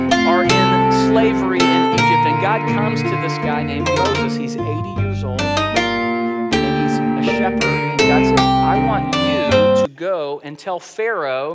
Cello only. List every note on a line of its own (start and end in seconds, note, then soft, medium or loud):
0.12 0.44 A2 medium
0.46 1.52 C3 medium
1.57 1.90 C3 medium
1.95 3.80 D3 medium
3.84 3.91 D#3 medium
3.92 4.00 D3 medium
4.00 4.09 C3 medium
4.10 4.19 D3 medium
5.34 5.53 F2 medium
5.53 5.72 G2 medium
5.73 6.47 A#2 medium
6.48 7.58 A#2 medium
7.61 7.97 D3 medium
7.97 8.33 C3 medium
8.34 9.06 C3 medium
9.08 9.45 F2 medium
9.45 9.85 D#2 medium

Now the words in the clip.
are in slavery in Egypt, and God comes to this guy named Moses. He's 80 years old and he's a shepherd, and God says, I want you to go and tell Pharaoh,